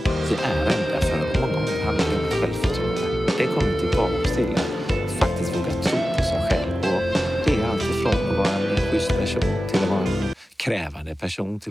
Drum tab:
CC |x---------------|----------------|----------------|----------------|
HH |--x-x-x-x-x-x-x-|x-x-x-x-x-x-x-x-|x-xxx-x-x-x-x-x-|x-x-x-x-x-x-x-o-|
SD |----o-------o---|----o-------o---|----o-------o---|----o-------o---|
BD |o-----o-o-------|o-----o-o-o---o-|o-----o-o-----o-|--o---o-o-o-----|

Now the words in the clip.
vi är rädda för och många gånger handlar det om ett självförtroende. Det kommer tillbaks till att faktiskt våga tro på sig själv och det är alltifrån att vara en schysst person till att vara en krävande person, till